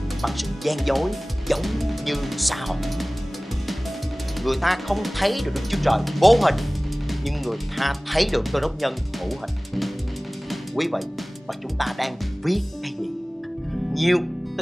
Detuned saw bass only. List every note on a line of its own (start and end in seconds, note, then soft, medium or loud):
0.00 0.20 F#1 loud
0.19 0.43 C#2 medium
0.45 0.52 F#1 loud
0.79 1.06 C#2 loud
1.04 1.12 F#1 loud
1.30 1.57 E1 loud
1.55 1.80 B1 medium
1.81 1.89 E1 medium
2.15 2.23 E1 medium
2.40 2.48 B1 medium
2.66 2.93 E1 loud
2.92 3.16 B1 medium
3.17 3.25 E1 loud
3.51 3.59 E1 medium
3.77 3.85 B1 medium
4.02 4.30 B1 loud
4.28 4.52 F#1 medium
4.54 4.61 B1 medium
4.88 4.96 B1 medium
5.14 5.21 F#1 medium
5.39 5.66 B1 loud
5.65 5.89 F#1 medium
5.90 5.98 B1 medium
6.24 6.32 B1 loud
6.50 6.74 F#1 medium
6.75 7.03 E1 loud
7.01 7.25 B1 medium
7.26 7.34 E1 medium
7.61 7.68 E1 medium
7.86 7.94 B1 medium
8.12 8.39 E1 loud
8.38 8.62 B1 medium
8.63 8.71 E1 medium
8.97 9.05 E1 medium
9.23 9.30 B1 medium